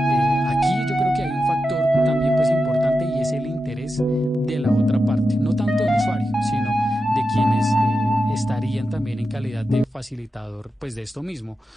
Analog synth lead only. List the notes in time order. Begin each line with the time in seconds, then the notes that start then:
Already playing: G#5
0.62 F#5
1.24 G5
1.30 G#5
1.64 E5
5.67 D#5
5.88 F5
6.00 F#5
6.34 G#5
7.02 A5